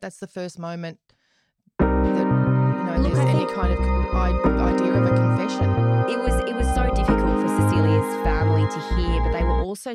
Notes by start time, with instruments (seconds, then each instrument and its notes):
1.79 analog synth bass C2, grand piano G3 C4 D#4 A#4, ambient pad C5 A#5 D#6
2.31 analog synth bass C3
2.47 analog synth bass C3
2.97 analog synth bass C2
3.13 analog synth bass C3
3.62 analog synth bass C2
3.79 analog synth bass C2
4.12 analog synth bass B1
4.44 analog synth bass A#1, grand piano G3 C4 D#4 A#4, ambient pad G5
4.94 analog synth bass A#2
5.11 analog synth bass A#2
5.61 analog synth bass G2
5.77 analog synth bass A#2
6.27 analog synth bass A#1
6.59 analog synth bass C2
6.76 analog synth bass A#1
6.92 analog synth bass A1
7.08 analog synth bass G#1, grand piano G#3 C4 D#4 A#4, ambient pad A#4 G#5 C6
7.58 analog synth bass G#2
7.75 analog synth bass G#2
8.24 analog synth bass G#1
8.41 analog synth bass G#2
8.90 analog synth bass A#1
9.07 analog synth bass A#1
9.40 analog synth bass B1